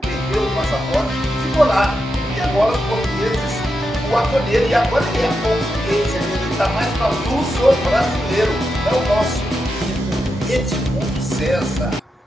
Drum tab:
CC |----------------|----------------|----------------|----------------|
HH |o---o---o---o---|o---o---o---o---|o---o---o---o---|o---o---o---o---|
SD |----------------|----------------|----------------|----------------|
BD |o---o---o---o---|o---o---o---o---|o---o---o---o---|o---o---o---o---|

CC |----------------|----------------|----------------|----------------|
HH |o---o---o---o---|o---o---o---o---|o---o---o---o---|o---o---o---o---|
SD |--o---o---o---o-|--o---o---o---o-|--o---o---o---o-|--o---o---o---o-|
BD |o---o---o---o---|o---o---o---o---|o---o---o---o---|o---o---o---o---|

CC |x---------------|----------------|
HH |----o---o---o---|o---o---o---o---|
SD |--o---o---o---o-|--o---o---o---o-|
BD |o--oo--oo---o---|o--oo--oo---o---|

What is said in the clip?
perdeu o passaporte e ficou lá. E agora os portugueses o acolheram, e agora ele é português, ele está mais para luso-brasileiro. É o nosso querido Edmundo César.